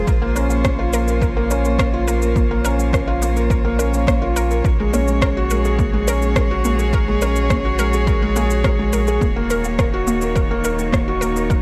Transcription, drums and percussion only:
0.07 kick, shaker
0.36 shaker
0.50 shaker
0.65 kick, cross-stick, shaker
0.93 shaker
1.08 shaker
1.21 kick, shaker
1.51 shaker
1.65 shaker
1.79 kick, cross-stick, shaker
2.08 shaker
2.22 shaker
2.36 kick, shaker
2.65 shaker
2.79 shaker
2.93 kick, cross-stick, shaker
3.22 shaker
3.37 shaker
3.50 kick, shaker
3.79 shaker
3.94 shaker
4.07 kick, cross-stick, shaker
4.36 shaker
4.51 shaker
4.64 kick, shaker
4.94 shaker
5.08 shaker
5.22 kick, cross-stick, shaker
5.50 shaker
5.65 shaker
5.79 kick, shaker
6.08 shaker
6.22 shaker
6.36 kick, cross-stick, shaker
6.65 shaker
6.79 shaker
6.93 kick, shaker
7.21 shaker
7.36 shaker
7.50 kick, cross-stick, shaker
7.79 shaker
7.93 shaker
8.07 kick, shaker
8.36 shaker
8.50 shaker
8.64 kick, cross-stick, shaker
8.93 shaker
9.07 shaker
9.21 kick, shaker
9.50 shaker
9.64 shaker
9.79 kick, cross-stick, shaker
10.07 shaker
10.21 shaker
10.36 kick, shaker
10.64 shaker
10.79 shaker
10.93 kick, cross-stick, shaker
11.22 shaker
11.36 shaker
11.50 kick, shaker

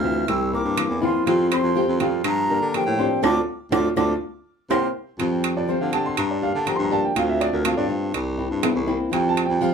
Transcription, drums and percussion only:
0.28 high timbale
0.78 high timbale, claves
1.27 high timbale
1.52 high timbale, claves
2.00 high timbale
2.24 high timbale, claves
2.74 high timbale
3.24 high timbale, claves
3.72 high timbale, claves
3.97 high timbale, claves
4.71 high timbale, claves
5.20 high timbale
5.44 high timbale
5.93 high timbale
6.17 high timbale
6.67 high timbale
7.16 high timbale
7.41 high timbale
7.65 high timbale
8.14 high timbale
8.63 high timbale, low timbale
9.13 high timbale
9.37 high timbale

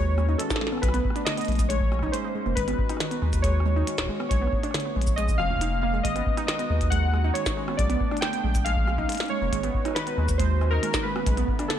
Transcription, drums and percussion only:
0.18 cross-stick
0.39 closed hi-hat
0.50 kick, snare, shaker
0.56 snare
0.61 snare
0.67 snare
0.72 cross-stick
0.78 cross-stick
0.83 kick, cross-stick, closed hi-hat
0.88 cross-stick
0.94 closed hi-hat
1.05 kick
1.10 cross-stick
1.16 closed hi-hat
1.27 snare, closed hi-hat
1.37 closed hi-hat
1.41 closed hi-hat
1.45 closed hi-hat
1.48 closed hi-hat
1.52 closed hi-hat
1.55 kick, closed hi-hat
1.59 closed hi-hat, shaker
1.70 closed hi-hat
1.81 kick
1.92 cross-stick
1.99 kick, cross-stick
2.06 cross-stick
2.14 closed hi-hat
2.57 kick, closed hi-hat
2.68 cross-stick, closed hi-hat
2.70 cross-stick
2.73 cross-stick
2.76 cross-stick
2.79 kick, cross-stick
2.81 cross-stick
2.84 cross-stick
2.87 cross-stick
2.89 cross-stick, closed hi-hat
2.97 cross-stick, snare, closed hi-hat
3.04 cross-stick
3.11 closed hi-hat
3.33 kick, closed hi-hat, shaker
3.44 kick, closed hi-hat
3.60 cross-stick
3.87 closed hi-hat
3.98 kick, snare, shaker
4.01 kick
4.04 kick
4.06 kick
4.20 cross-stick
4.31 kick, closed hi-hat
4.47 cross-stick
4.53 kick
4.63 cross-stick, closed hi-hat
4.71 cross-stick, snare, closed hi-hat
4.78 cross-stick, closed hi-hat
5.02 closed hi-hat
5.07 kick, shaker
5.18 closed hi-hat
5.29 kick, shaker
5.40 cross-stick
5.50 kick
5.53 kick
5.56 kick
5.59 kick, closed hi-hat
6.05 kick, closed hi-hat
6.16 cross-stick, closed hi-hat
6.27 kick
6.37 cross-stick, closed hi-hat
6.48 snare, closed hi-hat
6.59 closed hi-hat
6.81 kick, closed hi-hat
6.92 kick, closed hi-hat
7.14 cross-stick
7.35 closed hi-hat
7.46 kick, snare, shaker
7.68 cross-stick
7.79 kick, closed hi-hat
7.90 closed hi-hat
8.01 kick
8.11 cross-stick
8.17 closed hi-hat
8.22 snare, closed hi-hat
8.33 closed hi-hat
8.55 kick, closed hi-hat, shaker
8.66 closed hi-hat
8.77 kick
8.88 cross-stick
8.98 kick
9.09 closed hi-hat
9.12 closed hi-hat
9.15 closed hi-hat
9.20 snare, closed hi-hat
9.23 closed hi-hat
9.26 closed hi-hat
9.28 closed hi-hat
9.53 kick, closed hi-hat
9.63 cross-stick, closed hi-hat
9.74 kick
9.85 cross-stick, closed hi-hat
9.88 cross-stick
9.91 cross-stick
9.93 cross-stick
9.96 cross-stick, snare, closed hi-hat
9.99 cross-stick
10.02 cross-stick
10.04 cross-stick, closed hi-hat
10.29 kick, closed hi-hat, shaker
10.40 kick, closed hi-hat
10.61 cross-stick
10.83 closed hi-hat
10.94 kick, snare, shaker
11.16 cross-stick
11.27 kick, closed hi-hat
11.37 closed hi-hat
11.48 kick
11.59 cross-stick, closed hi-hat
11.70 snare, closed hi-hat

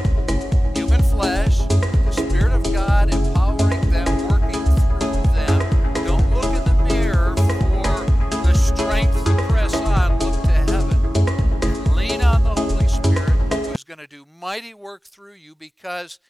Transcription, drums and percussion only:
0.05 kick, cabasa
0.28 cross-stick, closed hi-hat, cabasa
0.41 cabasa
0.52 kick, cabasa
0.76 closed hi-hat, cabasa
0.88 cabasa
0.99 kick, cabasa
1.23 closed hi-hat, cabasa
1.35 cabasa
1.47 kick, cabasa
1.70 closed hi-hat, cabasa
1.83 cross-stick, cabasa
1.94 kick, cabasa
2.17 cross-stick, closed hi-hat, cabasa
2.30 cabasa
2.41 kick, cabasa
2.65 closed hi-hat, cabasa
2.77 cabasa
2.88 kick, cabasa
3.12 closed hi-hat, cabasa
3.24 cabasa
3.35 kick, cabasa
3.59 closed hi-hat, cabasa
3.72 cross-stick, cabasa
3.83 kick, cabasa
4.06 cross-stick, closed hi-hat, cabasa
4.19 cabasa
4.30 kick, cabasa
4.54 closed hi-hat, cabasa
4.66 cabasa
4.77 kick, cabasa
5.01 closed hi-hat, cabasa
5.13 cabasa
5.24 kick, cabasa
5.48 closed hi-hat, cabasa
5.60 cross-stick, cabasa
5.72 kick, cabasa
5.95 cross-stick, closed hi-hat, cabasa
6.08 cabasa
6.19 kick, cabasa
6.43 closed hi-hat, cabasa
6.55 cabasa
6.66 kick, cabasa
6.90 closed hi-hat, cabasa
7.02 cabasa
7.13 kick, cabasa
7.37 closed hi-hat, cabasa
7.50 cross-stick, cabasa
7.61 kick, cabasa
7.84 cross-stick, closed hi-hat, cabasa
7.97 cabasa
8.08 kick, cabasa
8.32 closed hi-hat, cabasa
8.44 cabasa
8.55 kick, cabasa
8.79 closed hi-hat, cabasa
8.91 cabasa
9.02 kick, cabasa
9.26 closed hi-hat, cabasa
9.38 cross-stick, cabasa
9.50 kick, cabasa
9.73 cross-stick, closed hi-hat, cabasa
9.86 cabasa
9.97 kick, cabasa
10.21 closed hi-hat, cabasa
10.33 cabasa
10.44 kick, cabasa
10.68 closed hi-hat, cabasa
10.80 cabasa
10.91 kick, cabasa
11.15 closed hi-hat, cabasa
11.27 cross-stick, cabasa
11.39 kick, cabasa
11.62 cross-stick, closed hi-hat, cabasa
11.75 cabasa
11.86 kick, cabasa
12.09 closed hi-hat, cabasa
12.22 cabasa
12.33 kick, cabasa
12.57 closed hi-hat, cabasa
12.69 cabasa
12.80 kick, cabasa
13.04 closed hi-hat, cabasa
13.16 cross-stick, cabasa
13.28 kick, cabasa
13.51 cross-stick, closed hi-hat, cabasa
13.64 cabasa

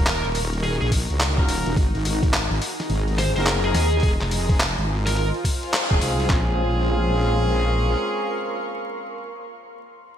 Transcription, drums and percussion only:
0.06 clap, open hi-hat
0.25 open hi-hat
0.35 open hi-hat
0.53 open hi-hat
0.64 open hi-hat
0.82 open hi-hat
0.92 kick, open hi-hat
1.10 open hi-hat
1.20 clap, open hi-hat
1.38 kick, open hi-hat
1.49 open hi-hat
1.66 open hi-hat
1.76 kick, open hi-hat
1.95 open hi-hat
2.05 open hi-hat
2.23 kick, open hi-hat
2.34 clap, open hi-hat
2.51 open hi-hat
2.62 open hi-hat
2.80 snare, open hi-hat
2.90 open hi-hat
3.08 open hi-hat
3.18 snare, open hi-hat
3.36 open hi-hat
3.46 clap, open hi-hat
3.64 open hi-hat
3.75 snare, open hi-hat
3.93 open hi-hat
4.00 kick, open hi-hat
4.03 open hi-hat
4.21 clap, open hi-hat
4.31 open hi-hat
4.49 kick, open hi-hat
4.60 clap, open hi-hat
4.78 open hi-hat
5.07 snare, open hi-hat
5.17 open hi-hat
5.34 open hi-hat
5.44 kick, open hi-hat
5.63 open hi-hat
5.74 clap, open hi-hat
5.91 kick, open hi-hat
6.01 open hi-hat
6.20 open hi-hat
6.29 kick, snare, clap

